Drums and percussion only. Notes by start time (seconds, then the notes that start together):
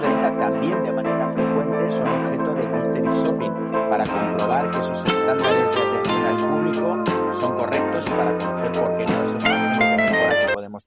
4.05 kick, closed hi-hat
4.39 closed hi-hat
4.73 closed hi-hat
5.06 snare, closed hi-hat
5.39 closed hi-hat
5.72 closed hi-hat
6.05 kick, closed hi-hat
6.38 closed hi-hat
6.73 closed hi-hat
7.06 snare, closed hi-hat
7.40 closed hi-hat
7.73 closed hi-hat
8.06 kick, closed hi-hat
8.40 closed hi-hat
8.74 closed hi-hat
9.07 snare, closed hi-hat
9.40 closed hi-hat
9.74 closed hi-hat
10.07 kick, closed hi-hat
10.41 closed hi-hat